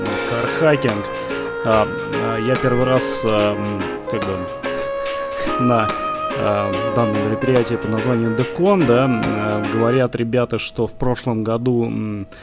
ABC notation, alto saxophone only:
X:1
M:4/4
L:1/16
Q:"Swing 16ths" 1/4=72
K:Bbdor
V:1 name="Alto saxophone"
B3 c3 B4 A4 c2- | c2 z d3 d4 e4 d2- | d3 c B3 B2 z F4 A2 |]